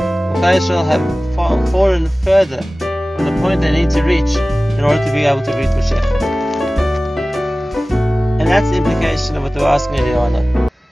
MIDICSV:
0, 0, Header, 1, 5, 480
1, 0, Start_track
1, 0, Key_signature, 2, "major"
1, 0, Tempo, 566572
1, 1891, Time_signature, 4, 2, 24, 8
1, 9052, End_track
2, 0, Start_track
2, 0, Title_t, "Grand piano"
2, 0, Program_c, 0, 0
2, 0, Note_on_c, 0, 64, 62
2, 0, Note_on_c, 0, 72, 78
2, 281, Note_off_c, 0, 64, 0
2, 292, Note_on_c, 0, 69, 74
2, 306, Note_off_c, 0, 72, 0
2, 310, Note_on_c, 0, 60, 54
2, 423, Note_off_c, 0, 69, 0
2, 436, Note_on_c, 0, 69, 70
2, 437, Note_off_c, 0, 60, 0
2, 450, Note_on_c, 0, 60, 58
2, 749, Note_off_c, 0, 69, 0
2, 756, Note_off_c, 0, 60, 0
2, 764, Note_on_c, 0, 71, 69
2, 778, Note_on_c, 0, 63, 50
2, 782, Note_on_c, 0, 51, 59
2, 785, Note_on_c, 0, 57, 54
2, 792, Note_on_c, 0, 59, 51
2, 795, Note_on_c, 0, 66, 67
2, 917, Note_off_c, 0, 51, 0
2, 918, Note_off_c, 0, 57, 0
2, 922, Note_off_c, 0, 59, 0
2, 923, Note_off_c, 0, 66, 0
2, 1263, Note_on_c, 0, 51, 52
2, 1268, Note_on_c, 0, 57, 55
2, 1274, Note_on_c, 0, 59, 53
2, 1280, Note_on_c, 0, 66, 57
2, 1397, Note_off_c, 0, 51, 0
2, 1400, Note_off_c, 0, 57, 0
2, 1403, Note_off_c, 0, 59, 0
2, 1406, Note_off_c, 0, 66, 0
2, 1698, Note_off_c, 0, 71, 0
2, 1705, Note_off_c, 0, 63, 0
2, 2380, Note_on_c, 0, 67, 61
2, 2384, Note_on_c, 0, 74, 78
2, 2696, Note_on_c, 0, 52, 59
2, 2699, Note_off_c, 0, 67, 0
2, 2700, Note_on_c, 0, 59, 59
2, 2703, Note_on_c, 0, 62, 56
2, 2712, Note_on_c, 0, 67, 68
2, 3299, Note_off_c, 0, 52, 0
2, 3301, Note_off_c, 0, 59, 0
2, 3303, Note_off_c, 0, 62, 0
2, 3307, Note_off_c, 0, 67, 0
2, 3339, Note_on_c, 0, 62, 68
2, 3341, Note_on_c, 0, 71, 83
2, 3366, Note_off_c, 0, 74, 0
2, 3641, Note_off_c, 0, 62, 0
2, 3675, Note_off_c, 0, 71, 0
2, 3681, Note_on_c, 0, 74, 89
2, 3690, Note_on_c, 0, 67, 68
2, 4118, Note_off_c, 0, 74, 0
2, 4122, Note_off_c, 0, 67, 0
2, 4155, Note_on_c, 0, 76, 107
2, 4164, Note_on_c, 0, 67, 72
2, 4599, Note_off_c, 0, 67, 0
2, 4638, Note_on_c, 0, 73, 83
2, 4642, Note_off_c, 0, 76, 0
2, 4646, Note_on_c, 0, 64, 61
2, 4993, Note_off_c, 0, 64, 0
2, 5010, Note_on_c, 0, 74, 75
2, 5026, Note_off_c, 0, 73, 0
2, 5107, Note_off_c, 0, 74, 0
2, 5108, Note_on_c, 0, 73, 79
2, 5155, Note_off_c, 0, 73, 0
2, 5173, Note_on_c, 0, 71, 68
2, 5208, Note_on_c, 0, 73, 80
2, 5212, Note_off_c, 0, 71, 0
2, 5254, Note_off_c, 0, 73, 0
2, 5259, Note_on_c, 0, 64, 52
2, 5261, Note_on_c, 0, 57, 46
2, 5263, Note_on_c, 0, 61, 46
2, 5273, Note_on_c, 0, 69, 88
2, 5276, Note_on_c, 0, 67, 59
2, 5595, Note_on_c, 0, 73, 83
2, 5596, Note_off_c, 0, 64, 0
2, 5600, Note_off_c, 0, 69, 0
2, 5608, Note_on_c, 0, 64, 68
2, 5735, Note_off_c, 0, 57, 0
2, 5735, Note_off_c, 0, 64, 0
2, 5737, Note_off_c, 0, 61, 0
2, 5743, Note_off_c, 0, 67, 0
2, 5743, Note_off_c, 0, 73, 0
2, 5745, Note_on_c, 0, 74, 97
2, 5758, Note_on_c, 0, 66, 68
2, 6051, Note_off_c, 0, 66, 0
2, 6072, Note_on_c, 0, 76, 88
2, 6076, Note_off_c, 0, 74, 0
2, 6078, Note_on_c, 0, 67, 68
2, 6206, Note_off_c, 0, 76, 0
2, 6210, Note_off_c, 0, 67, 0
2, 6217, Note_on_c, 0, 74, 81
2, 6232, Note_on_c, 0, 66, 66
2, 6519, Note_off_c, 0, 74, 0
2, 6527, Note_off_c, 0, 66, 0
2, 6559, Note_on_c, 0, 71, 76
2, 6577, Note_on_c, 0, 62, 62
2, 6602, Note_off_c, 0, 71, 0
2, 6619, Note_off_c, 0, 62, 0
2, 6699, Note_on_c, 0, 66, 87
2, 6718, Note_on_c, 0, 57, 63
2, 7140, Note_off_c, 0, 66, 0
2, 7151, Note_off_c, 0, 57, 0
2, 7166, Note_on_c, 0, 69, 86
2, 7175, Note_on_c, 0, 62, 58
2, 7477, Note_off_c, 0, 62, 0
2, 7499, Note_on_c, 0, 73, 79
2, 7502, Note_on_c, 0, 52, 65
2, 7506, Note_off_c, 0, 69, 0
2, 7506, Note_on_c, 0, 57, 63
2, 7514, Note_on_c, 0, 64, 67
2, 7515, Note_on_c, 0, 60, 62
2, 7515, Note_on_c, 0, 66, 70
2, 7635, Note_off_c, 0, 52, 0
2, 7637, Note_off_c, 0, 57, 0
2, 7642, Note_off_c, 0, 60, 0
2, 7642, Note_off_c, 0, 66, 0
2, 7646, Note_off_c, 0, 64, 0
2, 7647, Note_on_c, 0, 74, 80
2, 7654, Note_off_c, 0, 73, 0
2, 7658, Note_on_c, 0, 66, 60
2, 8099, Note_off_c, 0, 66, 0
2, 8126, Note_on_c, 0, 72, 80
2, 8141, Note_off_c, 0, 74, 0
2, 8147, Note_on_c, 0, 64, 62
2, 8443, Note_off_c, 0, 64, 0
2, 8460, Note_on_c, 0, 71, 86
2, 8465, Note_off_c, 0, 72, 0
2, 8476, Note_on_c, 0, 63, 52
2, 8932, Note_on_c, 0, 51, 65
2, 8936, Note_on_c, 0, 57, 56
2, 8943, Note_on_c, 0, 59, 64
2, 8948, Note_on_c, 0, 66, 70
2, 9052, Note_off_c, 0, 51, 0
2, 9052, Note_off_c, 0, 57, 0
2, 9052, Note_off_c, 0, 59, 0
2, 9052, Note_off_c, 0, 63, 0
2, 9052, Note_off_c, 0, 66, 0
2, 9052, Note_off_c, 0, 71, 0
2, 9052, End_track
3, 0, Start_track
3, 0, Title_t, "Upright bass"
3, 0, Program_c, 1, 32
3, 0, Note_on_c, 1, 42, 72
3, 896, Note_off_c, 1, 42, 0
3, 927, Note_on_c, 1, 35, 74
3, 1856, Note_off_c, 1, 35, 0
3, 1888, Note_on_c, 1, 40, 73
3, 2816, Note_off_c, 1, 40, 0
3, 2845, Note_on_c, 1, 35, 78
3, 3774, Note_off_c, 1, 35, 0
3, 3807, Note_on_c, 1, 33, 70
3, 4735, Note_off_c, 1, 33, 0
3, 4769, Note_on_c, 1, 28, 80
3, 5216, Note_off_c, 1, 28, 0
3, 5251, Note_on_c, 1, 39, 70
3, 5697, Note_off_c, 1, 39, 0
3, 5731, Note_on_c, 1, 38, 75
3, 6505, Note_off_c, 1, 38, 0
3, 6690, Note_on_c, 1, 33, 81
3, 7614, Note_off_c, 1, 33, 0
3, 7647, Note_on_c, 1, 30, 65
3, 8572, Note_off_c, 1, 30, 0
3, 8600, Note_on_c, 1, 35, 78
3, 9052, Note_off_c, 1, 35, 0
3, 9052, End_track
4, 0, Start_track
4, 0, Title_t, "Muted upright bass strokes"
4, 6539, Note_on_c, 9, 29, 37
4, 6623, Note_off_c, 9, 29, 0
4, 9052, End_track
5, 0, Start_track
5, 0, Title_t, "Drums"
5, 290, Note_on_c, 9, 38, 34
5, 375, Note_off_c, 9, 38, 0
5, 446, Note_on_c, 9, 42, 45
5, 530, Note_off_c, 9, 42, 0
5, 776, Note_on_c, 9, 46, 38
5, 861, Note_off_c, 9, 46, 0
5, 927, Note_on_c, 9, 46, 35
5, 1012, Note_off_c, 9, 46, 0
5, 1406, Note_on_c, 9, 42, 40
5, 1491, Note_off_c, 9, 42, 0
5, 1741, Note_on_c, 9, 46, 39
5, 1826, Note_off_c, 9, 46, 0
5, 1886, Note_on_c, 9, 46, 42
5, 1971, Note_off_c, 9, 46, 0
5, 2046, Note_on_c, 9, 38, 27
5, 2131, Note_off_c, 9, 38, 0
5, 2205, Note_on_c, 9, 38, 41
5, 2289, Note_off_c, 9, 38, 0
5, 2369, Note_on_c, 9, 42, 45
5, 2454, Note_off_c, 9, 42, 0
5, 2699, Note_on_c, 9, 46, 38
5, 2784, Note_off_c, 9, 46, 0
5, 2855, Note_on_c, 9, 46, 39
5, 2939, Note_off_c, 9, 46, 0
5, 3332, Note_on_c, 9, 42, 43
5, 3417, Note_off_c, 9, 42, 0
5, 3658, Note_on_c, 9, 46, 40
5, 3743, Note_off_c, 9, 46, 0
5, 3806, Note_on_c, 9, 46, 41
5, 3891, Note_off_c, 9, 46, 0
5, 3971, Note_on_c, 9, 38, 26
5, 4056, Note_off_c, 9, 38, 0
5, 4129, Note_on_c, 9, 38, 39
5, 4214, Note_off_c, 9, 38, 0
5, 4288, Note_on_c, 9, 42, 44
5, 4373, Note_off_c, 9, 42, 0
5, 4613, Note_on_c, 9, 46, 37
5, 4698, Note_off_c, 9, 46, 0
5, 4764, Note_on_c, 9, 46, 43
5, 4849, Note_off_c, 9, 46, 0
5, 5253, Note_on_c, 9, 42, 43
5, 5338, Note_off_c, 9, 42, 0
5, 5583, Note_on_c, 9, 46, 41
5, 5668, Note_off_c, 9, 46, 0
5, 5727, Note_on_c, 9, 46, 45
5, 5812, Note_off_c, 9, 46, 0
5, 6209, Note_on_c, 9, 42, 47
5, 6293, Note_off_c, 9, 42, 0
5, 6536, Note_on_c, 9, 46, 39
5, 6620, Note_off_c, 9, 46, 0
5, 6685, Note_on_c, 9, 46, 37
5, 6769, Note_off_c, 9, 46, 0
5, 7169, Note_on_c, 9, 42, 40
5, 7254, Note_off_c, 9, 42, 0
5, 7493, Note_on_c, 9, 46, 37
5, 7577, Note_off_c, 9, 46, 0
5, 7640, Note_on_c, 9, 46, 41
5, 7725, Note_off_c, 9, 46, 0
5, 8123, Note_on_c, 9, 42, 50
5, 8208, Note_off_c, 9, 42, 0
5, 8450, Note_on_c, 9, 51, 71
5, 8451, Note_on_c, 9, 36, 78
5, 8535, Note_off_c, 9, 51, 0
5, 8536, Note_off_c, 9, 36, 0
5, 9052, End_track
0, 0, End_of_file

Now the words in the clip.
Klal Yisrael have fallen further from the point they need to reach in order to be able to greet Mashiach. And that's the implication of what they were asking Eliyahu Navi.